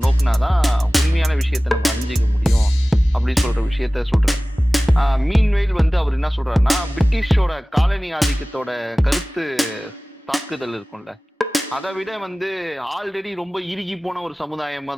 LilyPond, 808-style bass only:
\new Staff \with { instrumentName = "808-style bass" } { \clef bass \time 4/4 \key aes \lydian \tempo 4 = 99 bes,,8. bes,,8. c,2 bes,,8 | c,8. c,8. g,,2 bes,,8 | aes,,8. aes,,8. bes,,2 aes,,8 | r1 |
r1 | r1 | }